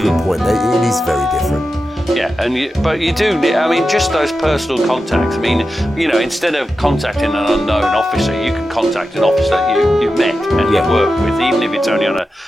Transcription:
Already playing: grand piano E3 A3 D4 G4 B4
0.05 double bass E2, ride
0.38 double bass C#2, tenor saxophone B3, kick, snare, ride
0.72 snare, hi-hat pedal, ride
1.07 tenor saxophone F#4, ride
1.39 double bass D2, tenor saxophone D4, kick, ride
1.73 kick, ride
1.97 kick, snare
2.07 snare, hi-hat pedal, ride
2.29 kick
2.41 ride
2.75 double bass C#2, kick, ride
3.05 tenor saxophone A#3, kick, ride
3.10 tenor saxophone B3
3.31 ride
3.43 snare, hi-hat pedal, ride
3.75 grand piano D#3 G#3 C#4 F#4 B4, tenor saxophone F#4, ride
3.98 kick, snare, ride
4.09 tenor saxophone E4, ride
4.42 double bass D#2, kick, ride
4.76 grand piano E3 A3 D4 G4 B4, snare, hi-hat pedal, ride
5.10 double bass E2, grand piano E3 A3 D4 G4, kick, ride
5.14 grand piano B4
5.45 double bass E2, ride
5.78 double bass C#2, kick, ride
6.13 snare, hi-hat pedal, ride
6.47 ride
6.69 kick
6.80 double bass D2, kick, ride
7.13 tenor saxophone D4, kick, ride
7.47 snare, hi-hat pedal, ride
7.69 kick
7.82 tenor saxophone F#4, ride
8.04 ride
8.13 double bass C#2, grand piano D#3 G#3 C#4 F#4 B4, tenor saxophone E4, kick, ride
8.47 kick, ride
8.71 ride
8.82 snare, hi-hat pedal, ride
9.14 grand piano D#3 G#3 C#4 F#4, ride
9.18 grand piano C#5
9.37 kick, snare, ride
9.48 tenor saxophone F#4, ride
9.75 tenor saxophone G#4
9.81 double bass D#2, kick, ride
10.08 tenor saxophone E4
10.16 snare, hi-hat pedal, ride
10.41 tenor saxophone G4
10.49 double bass E2, grand piano E3 A3 D4 G4, kick, crash
10.53 grand piano A4
10.59 grand piano B4
10.75 tenor saxophone F#4
10.84 double bass E2, tenor saxophone G4, ride
11.07 tenor saxophone E4
11.17 double bass C#2, kick, snare, ride
11.41 tenor saxophone F#4
11.51 tenor saxophone D4, snare, hi-hat pedal, ride
11.75 tenor saxophone C#4
11.84 grand piano E3 A3 D4 F#4, ride
11.88 grand piano B4
11.93 grand piano G4
12.08 tenor saxophone D4

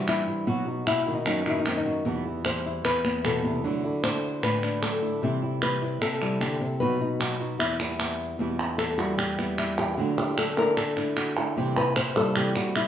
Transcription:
Already playing: nylon-string guitar G2 E3 G3
0.08 nylon-string guitar E4, muted nylon-string guitar stroke, clap
0.27 nylon-string guitar G3 C4 E4
0.47 nylon-string guitar B2 F#3 B3 D#4 F#4
0.66 nylon-string guitar B3 D#4 F#4
0.87 nylon-string guitar E4, muted nylon-string guitar stroke, clap
1.06 nylon-string guitar D#3 B3 D#4 F#4
1.14 nylon-string guitar D#4
1.26 nylon-string guitar F#2 B2 F#3 B3 D#4 F#4, clap
1.46 nylon-string guitar D#3 B3 D#4 E4 F#4, clap
1.59 nylon-string guitar D#4
1.66 nylon-string guitar C4, muted nylon-string guitar stroke, clap
1.77 nylon-string guitar D#4
1.86 nylon-string guitar B3 D#4 F#4
2.05 nylon-string guitar E2 B2 E3 G3 B3 E4
2.25 nylon-string guitar E3 G3 B3 E4
2.45 nylon-string guitar E3 G3 E4 C5, clap
2.66 nylon-string guitar E4
2.85 nylon-string guitar E2 B4, muted nylon-string guitar stroke, clap
3.05 nylon-string guitar B3, clap
3.24 nylon-string guitar B2 E3 G3 B3 E4 A4, clap
3.44 nylon-string guitar C3 E3 G3 B3 E4
3.64 nylon-string guitar D3 F#3 A3 D4 E4
3.84 nylon-string guitar A3 D4 E4 F#4
4.04 nylon-string guitar A3 D4 E4 C5, clap
4.43 nylon-string guitar A2 B4, muted nylon-string guitar stroke, clap
4.63 nylon-string guitar D4, clap
4.82 nylon-string guitar F#3 A3 D4 E4 A4, clap
5.02 nylon-string guitar A3 D4 E4
5.22 nylon-string guitar C3 E3 G3 C4 E4
5.42 nylon-string guitar G3 C4 E4
5.62 nylon-string guitar E3 G3 C4 E4 B4, clap
5.82 nylon-string guitar G3 C4 E4
6.01 nylon-string guitar C3 A4, muted nylon-string guitar stroke, clap
6.21 nylon-string guitar G3 C4 E4, clap
6.40 nylon-string guitar D3 G4, clap
6.61 nylon-string guitar C3 A4
6.80 nylon-string guitar B2 F#3 B3 D#4 F#4 B4
7.00 nylon-string guitar B3 D#4 F#4
7.20 nylon-string guitar F#3 B3 D#4 F#4, clap
7.40 nylon-string guitar B3 D#4 F#4
7.59 nylon-string guitar E2 E4, muted nylon-string guitar stroke, clap
7.80 nylon-string guitar E3 G3 B3 E4, clap
8.00 nylon-string guitar B3, clap
8.39 nylon-string guitar E2 B2 E3 G3 B3 E4
8.59 nylon-string guitar E3 G3 B3 E4, clap
8.78 nylon-string guitar E3 G3 B3 E4 A4, clap
8.98 nylon-string guitar E3 G3 B3 E4 F#4, clap
9.18 nylon-string guitar G4, muted nylon-string guitar stroke, clap
9.38 nylon-string guitar E3 G3 B3 E4, clap
9.58 nylon-string guitar E4, clap
9.78 nylon-string guitar E3 G3 B3 E4 G4, clap
9.97 nylon-string guitar D3 F#3 A3 D4 E4 F#4
10.18 nylon-string guitar A3 D4 E4 G4, clap
10.37 nylon-string guitar F#3 A3 D4 E4 A4, clap
10.57 nylon-string guitar A3 D4 E4 A#4, clap
10.77 nylon-string guitar A4, muted nylon-string guitar stroke, clap
10.97 nylon-string guitar A3 D4 E4, clap
11.17 nylon-string guitar F#4, clap
11.36 nylon-string guitar A3 D4 E4 A4
11.56 nylon-string guitar C3 E3 G3 C4 E4 G4
11.76 nylon-string guitar G3 C4 E4 B4, clap
11.96 nylon-string guitar C5, muted nylon-string guitar stroke, clap
12.15 nylon-string guitar G3 C4 E4 A4, clap
12.35 nylon-string guitar C3 E3 G3 C4 E4 G4, clap
12.55 nylon-string guitar G3 C4 E4 F#4, clap
12.76 nylon-string guitar E4, muted nylon-string guitar stroke, clap

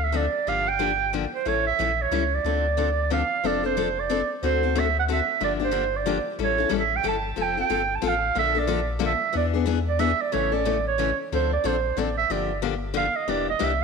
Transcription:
Already playing: sub bass D2
0.04 clarinet E5
0.12 steel-string acoustic guitar D3 F3 C4 D4 A4, clarinet D5
0.47 sub bass G1, steel-string acoustic guitar D3 F3 A#3 D4 G4, clarinet F5
0.68 clarinet G5
0.79 steel-string acoustic guitar D3 F3 A#3 D4 G4
1.13 steel-string acoustic guitar D3 F3 A#3 D4 G4
1.35 clarinet C5
1.45 sub bass A1, steel-string acoustic guitar E3 G3 C#4 E4 A4, clarinet C#5
1.67 clarinet E5
1.79 sub bass A#1, steel-string acoustic guitar E3 G3 C#4 E4 A4
2.02 clarinet C#5
2.11 sub bass C#2, steel-string acoustic guitar E3 G3 C#4 E4 A4
2.34 clarinet D5
2.44 sub bass D2, steel-string acoustic guitar D3 F3 C4 D4 A4
2.77 steel-string acoustic guitar D3 F3 C4 D4 A4
3.10 steel-string acoustic guitar D3 F3 C4 D4 A4, clarinet F5
3.44 sub bass F1, steel-string acoustic guitar F3 C4 D4 A4, clarinet D5
3.63 steel-string acoustic guitar C4 D4 A4, clarinet C5
3.77 steel-string acoustic guitar F3 C4 D4 A4
4.00 clarinet D5
4.10 steel-string acoustic guitar F3 C4 D4 A4
4.43 sub bass D2, steel-string acoustic guitar D3 A3 C4 F#4 A4, clarinet C5
4.63 steel-string acoustic guitar C4 F#4 A4
4.75 steel-string acoustic guitar D3 A3 C4 F#4 A4, clarinet E5
4.99 clarinet F#5
5.08 steel-string acoustic guitar D3 A3 C4 F#4 A4
5.13 clarinet E5
5.40 sub bass G1, steel-string acoustic guitar D3 F3 A#3 D4 G4, clarinet D5
5.60 steel-string acoustic guitar A#3 D4 G4
5.64 clarinet C5
5.71 steel-string acoustic guitar D3 F3 A#3 D4 G4
5.96 clarinet D5
6.06 steel-string acoustic guitar D3 F3 A#3 D4 G4
6.39 sub bass A1, steel-string acoustic guitar E3 G3 C#4 E4 A4
6.44 clarinet C#5
6.58 steel-string acoustic guitar C#4 E4 A4
6.69 sub bass A1, steel-string acoustic guitar E3 G3 C#4 E4 A4
6.77 clarinet E5
6.96 clarinet G5
7.03 sub bass G1, steel-string acoustic guitar E3 G3 C#4 E4 A4
7.09 clarinet A5
7.36 sub bass F1, steel-string acoustic guitar F3 C4 F4 A4
7.42 clarinet G5
7.57 steel-string acoustic guitar C4 F4 A4, clarinet G5
7.70 sub bass G1, steel-string acoustic guitar F3 C4 F4 A4
7.96 clarinet A5
8.02 sub bass A1, steel-string acoustic guitar F3 C4 F4 A4
8.08 clarinet F5
8.35 sub bass A#1, steel-string acoustic guitar D3 F3 A#3 D4 A4, clarinet E5
8.55 steel-string acoustic guitar A#3 D4 A4
8.59 clarinet D5
8.67 steel-string acoustic guitar D3 F3 A#3 D4 A4
8.99 steel-string acoustic guitar D3 F3 A#3 D4 A4
9.05 clarinet E5
9.33 sub bass E2, steel-string acoustic guitar E3 B3 D4 G#4
9.37 clarinet D5
9.54 steel-string acoustic guitar B3 D4 G#4
9.66 steel-string acoustic guitar E3 B3 D4 G#4
9.89 clarinet D5
9.99 steel-string acoustic guitar E3 B3 D4 G#4, clarinet E5
10.21 clarinet D5
10.32 sub bass A1, steel-string acoustic guitar C#3 E3 A3 C#4 A4, clarinet C#5
10.52 steel-string acoustic guitar A3 C#4 A4, clarinet D5
10.65 steel-string acoustic guitar C#3 E3 A3 C#4 A4
10.87 clarinet C#5
10.98 steel-string acoustic guitar C#3 E3 A3 C#4 A4
11.32 sub bass D2, steel-string acoustic guitar D3 F3 C4 D4 A4, clarinet C5
11.53 clarinet D5
11.64 sub bass A#1, steel-string acoustic guitar D3 F3 C4 D4 A4, clarinet C5
11.97 sub bass A1, steel-string acoustic guitar D3 F3 C4 D4 A4, clarinet D5
12.17 clarinet E5
12.30 sub bass G1, steel-string acoustic guitar D3 F3 A#3 D4 G4, clarinet D5
12.62 steel-string acoustic guitar D3 F3 A#3 D4 G4
12.94 steel-string acoustic guitar D3 F3 A#3 D4 G4, clarinet F5
13.16 clarinet D#5
13.28 sub bass E1, steel-string acoustic guitar E3 A#3 D4 G4, clarinet D5
13.49 clarinet D#5
13.59 sub bass C2, steel-string acoustic guitar E3 A#3 D4 G4
13.63 clarinet E5

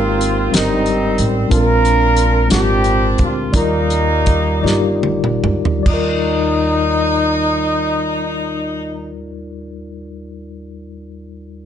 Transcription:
Already playing: upright bass G#1, tine electric piano G#2 G#3 C4 D#4 G4 A#4, horn section A#3 C4 F4
0.21 closed hi-hat
0.51 upright bass G1, tine electric piano G3 C4 D#4 G4 A#4, horn section G3 C4 D#4, snare, closed hi-hat
0.86 closed hi-hat
1.18 upright bass A1, closed hi-hat
1.49 upright bass A#1, tine electric piano A#2 G#3 C4 D4 F4 A#4, horn section D4 F4 A#4, kick, closed hi-hat
1.85 closed hi-hat
2.17 closed hi-hat
2.48 upright bass G#1, tine electric piano G#3 C4 D4 F4 G4, horn section C4 D4 G4, snare, closed hi-hat
2.84 closed hi-hat
3.18 upright bass D2, horn section F4, kick, closed hi-hat
3.52 upright bass D#2, tine electric piano D#3 G3 D#4 F4 A#4 D5, horn section A#3 D#4, kick, closed hi-hat
3.56 horn section G3
3.90 closed hi-hat
4.26 kick, closed hi-hat
4.62 upright bass G1, tine electric piano G3 D#4 F4 G4 D5
4.66 snare
5.03 high tom
5.24 mid tom
5.44 upright bass D2, mid tom
5.65 floor tom
5.79 tine electric piano G3 D5
5.86 upright bass D#2, tine electric piano D#2 D#4 F4, horn section D#4, kick, crash
5.94 tine electric piano A#4

